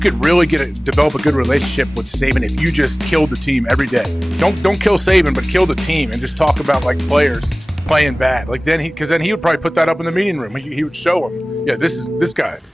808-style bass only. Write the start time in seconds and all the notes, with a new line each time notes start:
Already playing: B1
1.27 E2
1.62 B1
2.14 F#1
2.31 B1
4.05 E2
4.74 B1
5.09 B1
6.82 E2
7.34 F#1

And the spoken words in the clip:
could really get a, develop a good relationship with Saban if you just killed the team every day. Don't don't kill Saban, but kill the team and just talk about like players playing bad. Like then he because then he would probably put that up in the meeting room. He, he would show them, yeah, this is this guy.